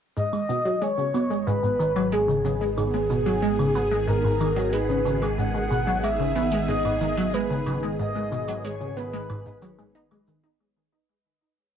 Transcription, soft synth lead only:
0.16 D#5
0.82 C#5
1.47 B4
2.13 G#4
2.78 G#4
4.08 A#4
4.73 B4
5.38 F#5
6.03 E5
6.69 D#5
7.34 B4
7.99 D#5
8.64 C#5
8.97 B4

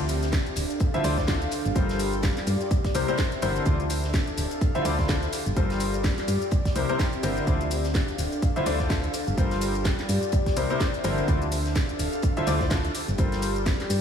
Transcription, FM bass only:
Already playing: D2
0.57 D1
1.04 D2
1.65 G1
1.76 G1
2.47 G2
2.95 C2
3.42 G1
3.66 D2
4.38 D1
4.85 D2
5.46 G1
5.57 G1
6.28 G2
6.76 C2
7.23 G1
7.47 D2
8.19 D1
8.66 D2
9.27 G1
9.38 G1
10.09 G2
10.57 C2
11.04 G1
11.28 D2
11.99 D1
12.47 D2
13.08 G1
13.18 G1
13.90 G2

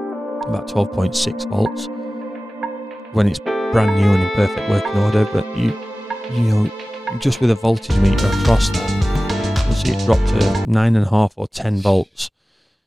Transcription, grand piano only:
Already playing: A#3 C4 D4 F4 A4
3.46 A3 C4 E4 G4 A4
7.90 G3 A#3 D4 F4 A#4
9.01 G3 A#3 D4 F4 A4
9.29 G3 A#3 D4 F4 A4
10.12 G3 A#3 D4 F4 A4

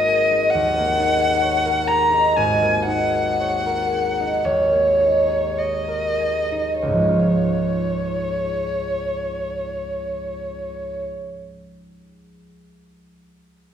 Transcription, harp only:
Already playing: G#1 A#3 D#4 A#4 C#5
0.08 G#4
0.31 D#4
0.54 D#2
0.78 A#3
1.00 D#4
1.20 G#4
1.42 C#5
1.66 A#4
1.89 G#4
2.13 D#4
2.37 G#1
2.62 A#3
2.87 D#4
3.12 G#4
3.40 C#5
3.66 A#4
3.92 G#4
4.20 D#4
4.45 D#2
4.72 A#3
5.00 D#4
5.28 G#4
5.57 C#5
5.88 A#4
6.20 G#4
6.52 D#4
6.82 C#2
6.87 G#2
6.93 F3
6.98 G#3
7.04 C#4
7.08 F4

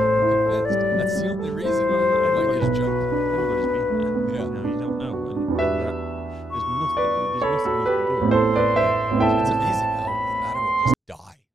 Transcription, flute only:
Already playing: C5
0.65 D5
1.62 C5
2.60 B4
6.51 C#6
7.44 B5
8.33 C6
9.23 A5
10.08 B5
10.55 C6

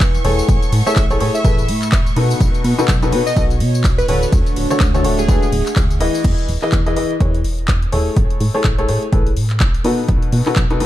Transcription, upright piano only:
0.24 A3 E4 G#4 A4 C#5
0.86 A3 E4 G#4 A4 C#5
1.11 A3 E4 G#4 A4 C#5
1.21 A3 E4 G#4 A4 C#5
1.45 A3 E4 G#4 A4 B4
2.16 B2 D#4 F#4 A4 B4
2.78 B2 D#4 F#4 A4 B4
3.03 B2 D#4 F#4 A4 B4
3.13 B2 D#4 F#4 A4 B4
3.37 B2 D#4 F#4 A4 B4
4.09 D3 D4 F#4 A4 C#5
4.70 D3 D4 F#4 A4 C#5
4.94 D3 D4 F#4 A4 C#5
5.04 D3 D4 F#4 A4 C#5
5.29 D3 D4 F#4 A4 B4
6.00 E3 E4 G#4 B4 D#5
6.62 E3 E4 G#4 B4 D#5
6.86 E3 E4 G#4 B4 D#5
6.96 E3 E4 G#4 B4 D#5
7.20 E3 E4 G#4 B4 C#5
7.92 A3 E4 G#4 A4 C#5
8.54 A3 E4 G#4 A4 C#5
8.78 A3 E4 G#4 A4 C#5
8.88 A3 E4 G#4 A4 C#5
9.12 A3 E4 G#4 A4 B4
9.84 B2 D#4 F#4 A4 B4
10.46 B2 D#4 F#4 A4 B4
10.70 B2 D#4 F#4 A4 B4
10.80 B2 D#4 F#4 A4 B4

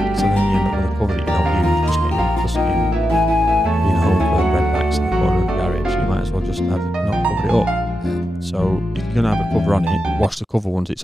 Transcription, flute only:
0.18 G5
0.36 A#5
1.27 A#5
1.64 A#5
1.88 C6
2.12 A#5
2.37 A#5
2.56 G5
3.11 G#5
3.28 G#5
3.65 A5
4.20 G#5
4.38 F#5

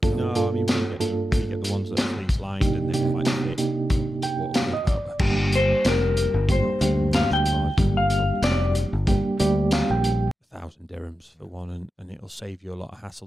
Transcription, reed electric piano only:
0.03 G2 A#3 D4 F4 A4
0.36 G2 A#3 D4 F4 A4
1.00 G2 A#3 D4 F4 A4
2.61 C3 A#3 D4 D#4 G4
2.93 C3 A#3 D4 D#4 G4
3.58 C3 A#3 D4 D#4 G4
4.23 G5
4.55 F5
4.73 D#5
4.88 D5
5.20 G3 A#3 D4 G4
6.49 G3 A#3 D4 G4
6.82 G3 A#3 D4 G4
7.78 G3 A#3 D4 G4
9.07 G3 A#3 D4 G4
9.39 G3 A#3 D4 G4 D5
9.73 F5
9.91 G5

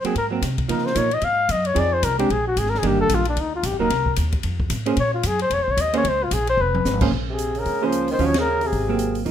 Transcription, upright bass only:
0.04 muted upright bass stroke
0.15 G#2
0.42 C3
0.69 C#3
0.96 A#2
1.22 G#2
1.49 F#2
1.76 F2
2.03 C2
2.30 A#1
2.56 G#1
2.83 G1
3.09 A#1
3.36 D2
3.63 A#1
3.70 G1
3.79 D#1
3.90 C2
4.17 D#2
4.44 F2
4.70 A2
4.97 A#2
5.23 F#2
5.50 F2
5.58 C#2
5.68 A#1
5.77 D#2
6.04 C#2
6.31 A#1
6.57 F1
6.85 G#1
7.12 A#1
7.66 C#2
8.19 D#2
8.73 G#1
9.26 C#2

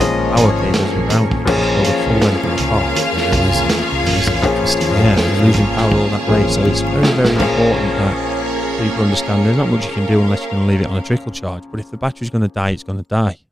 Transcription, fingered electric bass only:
0.00 A#1
0.36 G#1
0.96 A#1
1.11 A#2
1.48 A#1
2.06 C2
2.59 C#2
3.33 C2
3.92 C#2
4.07 A1
4.44 A#1
5.03 A#1
5.55 G#1
6.29 A#1
6.67 G#1
7.24 A1
7.40 A#1

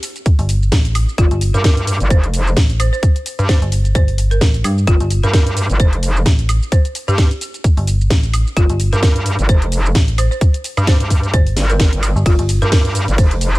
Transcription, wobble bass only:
1.18 G1
1.54 G2
2.00 G1
2.10 F1
3.39 G2
4.87 G1
5.24 G2
5.70 G1
5.80 F1
7.08 G2
8.57 G1
8.93 G2
9.39 G1
9.49 F1
10.77 G2
11.00 G2
11.57 G1
11.93 G1
12.26 G1
12.62 G2
13.08 G1
13.18 F1

